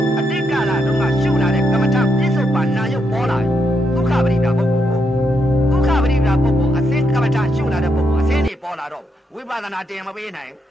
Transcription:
Already playing: C3 A3 E4 F4 A6
0.09 C2 C3
0.22 D4
0.26 G3
2.40 A#1 A#2 C3
2.53 C4
2.73 C5
2.82 F3
4.70 C2 C3
4.90 G3 D4
5.70 E4
6.95 D2 D3
7.12 A3
8.00 F4

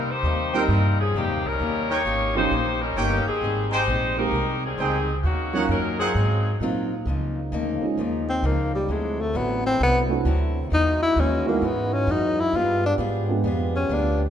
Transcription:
Already playing: C3 G3 A#3 D#4
0.11 A#3 D#4 G4 C5
0.23 D#2 C3 G3 A#3 D#4
0.53 G3 A#3 C4 D#4 G4 A#4 C5 G5
0.68 G2 C3 G3 A#3
0.73 D#4
1.00 F3 A#3 C#4 G#4
1.14 F2 C3 D#3 G3 A#3 C4 D#4 G4
1.30 D#2
1.45 C2 G3 C#4 D#4 A#4
1.59 D#2 D#3 A#3 C#4 G4
1.90 A#3 D#4 G4 A#4 C#5 G5
2.05 G#1 D#3 A#3 C#4 G4
2.35 F3 A#3 C#4 D#4 G4 C5
2.51 A#1 D#3 A#3 C#4 G4
2.81 G3 C#4 D#4 A#4
2.96 G1 D#3 A#3 C#4 D#4 G4 A#4 C#5 G5
3.26 D#3 C4 G4 G#4, muted upright bass stroke
3.41 G#1 G#2 G3 C4 D#4
3.71 G#3 D#4 G4 G#4 C5 G5
3.87 A#1 G#2 G3 C4 D#4
4.17 G#3 A#3 C4 D#4 G4 A#4
4.31 C2 G#2 G3 C4
4.36 D#4
4.65 D#3 G3 C4 G#4
4.78 C#2 G#2 D#3 G3 C4 D#4 G4 G#4 C5 G5
5.21 D#2 D#3 A#3 C#4 F4 F#4
5.26 C#4 F#4
5.53 F#3 A#3 C#4 D#4 F4 A#4 C#5 F#5
5.69 F#2 D#3 F#3 A#3 C#4 D#4 A#4
5.73 F#4
5.99 F#3 C4 D#4 F4 G#4 A#4 C5 F#5
6.15 G#2 F#3 C4
6.19 F4
6.60 G#2 A#2 F#3 A#3 C4 D#4 F4
7.06 C#2 C#3 F3 A#3 D#4
7.10 D#4
7.52 D2 C#3 F3 A#3 D#4
7.81 G#3 A#3 C#4 D#4 F4, muted upright bass stroke
7.97 D#2 C#3 F3 A#3 D#4
8.29 C4
8.42 C#2 C#3 F3 A#3 D#4
8.46 A#3
8.75 G3
8.87 D2 D3 F#3 G#3 C4 E4
8.91 E4
9.21 A3
9.33 A1 D3 F#3 B3 C4 E4
9.66 C4
9.79 C2 D3 F#3 C4 E4
9.83 B3
10.09 A3 C4 D4 E4 F#4
10.25 D2 D3 F#3 C4 E4
10.70 E2 E3 G#3 D#4 E4 F#4
11.03 E4
11.16 D#2 E3 G#3 D#4 F#4
11.20 C#4
11.46 G#3 A#3 B3 D#4 E4 F#4
11.62 G#2 E3 G#3 D#4 F#4
11.66 B3
11.94 C#4
12.07 F#2 E3 G#3 D#4 F#4
12.11 D#4
12.40 E4
12.52 G2 F3 G3 G#3 B3 F4 G4 G#4
12.86 D4
12.98 G#2 G3 B3 F4 G#4
13.29 G#3 B3 D4 F4 G4
13.44 F2 G3 B3 F4 G#4
13.76 C#4
13.89 D2 G3 B3 F4 G#4
13.94 D4

